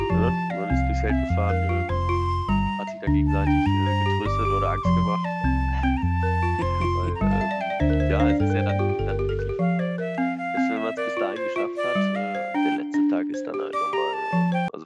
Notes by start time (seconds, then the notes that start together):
Already playing: A#5
0.00 G4
0.10 F1 F3 A5
0.50 D5 F5
0.70 C2 C4
1.10 C4 E5
1.29 F2 F5
1.49 A#4
1.69 F4
1.89 F1 C5 C6
2.09 F4
2.48 G1 G3 A#5
2.87 E5
3.07 D2 D4
3.27 A5
3.46 D4 G5
3.66 G2 A#5
3.86 C5
4.06 G4
4.25 G1 D5 D6
4.45 G4
4.78 D6
4.83 F1 F3 C6
5.24 D5 A5
5.43 C2 C4
5.83 C4 G5
5.97 A#5
6.02 F2 A5
6.23 A#4
6.43 F4
6.62 F1 C5 C6
6.81 F4
7.15 A#5
7.21 G1 G3 A5
7.31 F5
7.41 E5
7.51 D5
7.61 E5 G5
7.70 D5
7.80 D2 D4 C5 E5
7.90 A#4
8.00 C5
8.10 A#4
8.20 D4 C5 F5
8.30 D5
8.40 G2 A4 G5
8.50 A#4
8.60 C5
8.69 D5
8.79 F4 G4
8.89 G4
8.99 G1 A4
9.09 A#4
9.19 G4
9.29 A4
9.39 A#4
9.49 G4
9.59 F3 F5
9.79 C5 D5
9.98 A#4 E5
10.18 C4 F5
10.38 F5
10.57 C4
10.77 E5
10.97 A#4 D5
11.17 F4
11.36 C5
11.56 F4 E5
11.77 D5
11.95 G3
12.15 D5 F5
12.35 C5
12.54 D4 G5
12.94 D4
13.34 C5
13.54 G4
13.73 D5 D6
13.93 G4 A#5
14.13 A5
14.33 F3
14.52 C5 G5